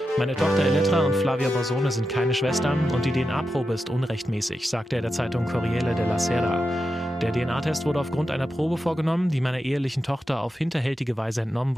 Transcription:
0.06 C4 A4
0.36 G2 D3 G3 D4
0.40 B4
1.39 B3 G4
1.74 B3 G4
2.11 B3 G4
2.47 F2 F3 A3 F4
4.92 F2 F3 A3 F4 F5

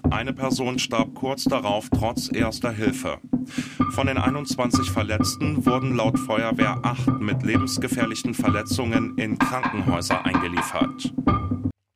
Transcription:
0.04 taiko, taiko high
0.20 taiko high
0.29 taiko high
0.42 taiko high
0.52 taiko high
0.66 taiko high
0.76 taiko high
0.89 taiko high
0.99 taiko high
1.14 taiko high
1.23 taiko high
1.37 taiko high
1.46 taiko high
1.60 taiko high
1.69 taiko high
1.84 taiko high
1.92 taiko, taiko high
2.17 taiko high
2.31 taiko high
2.39 taiko, taiko high
2.54 taiko high
2.63 taiko high
2.78 taiko high
2.87 taiko high
3.01 taiko high
3.24 taiko high
3.33 taiko high
3.48 taiko high
3.58 taiko high
3.71 taiko high
3.79 taiko low-mid, taiko high, high woodblock
3.93 taiko low-mid
4.02 taiko low-mid, taiko high
4.16 taiko low-mid, taiko high
4.27 taiko high, high woodblock
4.50 taiko high
4.64 taiko high
4.73 taiko low-mid, taiko high, high woodblock
4.88 taiko low-mid
4.97 taiko low-mid, taiko high
5.11 taiko low-mid
5.20 taiko low-mid, taiko high, high woodblock
5.43 taiko low-mid, taiko high
5.57 taiko high
5.67 taiko mid, taiko high, high woodblock
5.81 taiko mid
5.90 taiko mid, taiko high
6.05 taiko mid, taiko high
6.14 taiko high, high woodblock
6.38 taiko high
6.51 taiko high
6.61 taiko mid, taiko high, high woodblock
6.76 taiko mid
6.85 taiko mid, taiko high
6.99 taiko mid
7.07 taiko mid, taiko high, high woodblock
7.31 taiko mid, taiko high
7.45 taiko high
7.53 taiko low-mid, taiko high, high woodblock
7.77 taiko low-mid, taiko high
7.92 taiko high
8.01 taiko high, high woodblock
8.25 taiko high
8.39 taiko high
8.47 taiko low-mid, taiko high, high woodblock
8.71 taiko low-mid, taiko high
8.85 taiko low-mid
8.94 taiko high, high woodblock
9.18 taiko high
9.32 taiko high
9.41 taiko rim, taiko high, high woodblock
9.63 taiko rim
9.65 taiko rim, taiko high
9.79 taiko high
9.87 taiko low-mid, taiko mid, taiko high, high woodblock
10.11 taiko rim, taiko high
10.26 taiko high
10.34 taiko rim, taiko high, high woodblock
10.57 taiko rim, taiko high, high woodblock
10.81 taiko high, high woodblock
11.05 taiko high
11.18 taiko high
11.26 taiko, taiko low-mid, taiko high, high woodblock
11.41 taiko low-mid
11.51 taiko low-mid, taiko high
11.64 taiko low-mid, taiko high

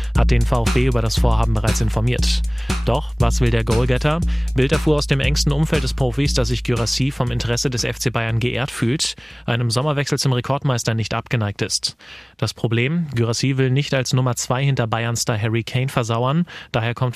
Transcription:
0.04 closed hi-hat
0.15 kick, closed hi-hat
0.41 closed hi-hat
0.55 closed hi-hat
0.66 kick, snare, closed hi-hat, tambourine
0.81 closed hi-hat
0.92 closed hi-hat
1.06 closed hi-hat
1.17 kick, closed hi-hat
1.31 closed hi-hat
1.43 closed hi-hat
1.56 closed hi-hat
1.67 kick, snare, closed hi-hat, tambourine
1.93 closed hi-hat
2.07 closed hi-hat
2.19 kick, closed hi-hat
2.33 closed hi-hat
2.44 closed hi-hat
2.58 closed hi-hat
2.69 kick, snare, closed hi-hat, tambourine
2.84 closed hi-hat
2.95 closed hi-hat
3.09 closed hi-hat
3.20 kick, closed hi-hat
3.35 closed hi-hat
3.46 closed hi-hat
3.60 closed hi-hat
3.71 kick, snare, closed hi-hat, tambourine
3.86 closed hi-hat
3.96 open hi-hat
4.11 closed hi-hat
4.22 kick, closed hi-hat
4.48 closed hi-hat
4.62 closed hi-hat
4.73 kick, snare, closed hi-hat, tambourine
4.88 closed hi-hat
4.98 closed hi-hat
5.13 closed hi-hat
5.24 kick, closed hi-hat
5.38 closed hi-hat
5.50 closed hi-hat
5.63 closed hi-hat
5.74 kick, snare, closed hi-hat, tambourine
6.00 closed hi-hat
6.14 closed hi-hat
6.25 kick, closed hi-hat
6.51 closed hi-hat
6.65 closed hi-hat
6.76 kick, snare, closed hi-hat, tambourine
6.91 closed hi-hat
7.02 closed hi-hat
7.16 closed hi-hat
7.27 kick, closed hi-hat
7.41 closed hi-hat
7.53 closed hi-hat
7.67 closed hi-hat
7.77 kick, snare, closed hi-hat, tambourine
8.03 closed hi-hat
8.17 closed hi-hat
8.29 kick, closed hi-hat
8.54 closed hi-hat
8.69 closed hi-hat
8.80 kick, snare, closed hi-hat, tambourine
8.94 closed hi-hat
9.05 closed hi-hat
9.20 closed hi-hat
9.30 kick, closed hi-hat
9.45 closed hi-hat
9.56 closed hi-hat
9.70 closed hi-hat
9.81 kick, snare, closed hi-hat, tambourine
10.07 closed hi-hat
10.20 closed hi-hat
10.32 kick, closed hi-hat
10.46 closed hi-hat
10.58 closed hi-hat
10.72 closed hi-hat
10.83 kick, snare, closed hi-hat, tambourine
10.97 closed hi-hat
11.08 closed hi-hat
11.23 closed hi-hat
11.34 kick, snare, closed hi-hat
11.48 closed hi-hat
11.59 closed hi-hat, high tom
11.74 closed hi-hat, high tom
11.84 kick, closed hi-hat, mid tom, tambourine
12.00 closed hi-hat
12.10 floor tom, open hi-hat
12.24 closed hi-hat, floor tom

